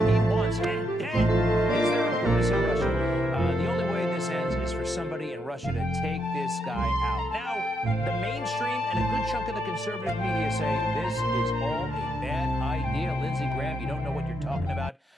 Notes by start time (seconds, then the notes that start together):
Already playing: F3 A3 C4 F4 A4 C5 F5 A5 C6
0.04 A1 A2 C4
0.19 C4
0.32 E4 C5
0.47 F4
0.60 F4 C5 F5
0.73 C6
0.87 G4 C5
1.01 F4
1.13 A1 A2 A3 C4 F4 C5 D#5 C6
1.28 F3 A3 D#4 A4 A5
1.56 D#5
1.68 A#3 D4 F4 D5 D#5 D6
1.98 D#5
2.10 A3 C4 C5 C6
2.24 A#1 A#2 F3 A#3 D4 F4 A4 A#4 D5 A#5
2.40 D4
2.52 E3 G3 G4 A4 G5
2.67 F3 A3 D5 A5
2.80 C2 C3 E3 G3 E4 G4 A#4 C5 G5
2.94 C3 E3 A#3 E4 E5
3.09 G4
3.37 F1 F2 C3 F3 F4 A4 C5 F5
3.45 E3
3.51 F3 C4
3.67 A4
3.95 A4 C5 F5
4.10 A5
4.24 C5
4.50 C2 A3
4.65 C4
4.80 A4
5.07 A4 C5 F5
5.22 A5
5.36 C5
5.49 A4
5.64 F1 F2 F3 F5
5.77 C4 G5
5.92 A4
6.06 C5
6.17 F4 F5 A5
6.34 A5
6.48 C5
6.62 A4 A#5
6.75 C2 A3 A4 C6
6.89 C4
7.02 A4
7.16 C5 A#5
7.29 F4 F5 A5
7.44 G5 A5
7.71 A4
7.85 A1 A2 C5 F5
7.99 A3 F5
8.13 F4
8.27 A4
8.40 F4 C5 D5 A5
8.55 F5
8.82 F4
8.96 A1 A2 C5
9.10 A3
9.24 F4
9.37 A4
9.51 F4 C5 D5
9.65 F5
9.79 A4
9.93 F4
10.06 A1 A2 F4 C5 F5
10.19 C4 G5
10.34 F4
10.47 C5
10.61 F4 D#5 A5
10.75 F5
10.88 C5
11.02 F4 A#5
11.16 A#1 A#2 D4 C6
11.31 D4
11.45 F4
11.53 A#5
11.59 D5
11.73 D2 D3 F4 A#4
11.87 F5 A5
12.01 D5
12.15 F4
12.27 C2 C3 E4 C5 A5
12.44 C4
12.57 C5
12.71 E4
12.84 A2 E4 E5 G5
12.98 A#2
13.13 C5
13.27 E4
13.40 C3 G3
13.55 C4
13.69 C5
13.83 D3 E4
13.97 E3 E5
14.12 C6
14.26 C5
14.40 D3 E4
14.51 F1 F2 F5
14.66 C4 G5
14.80 C5 A5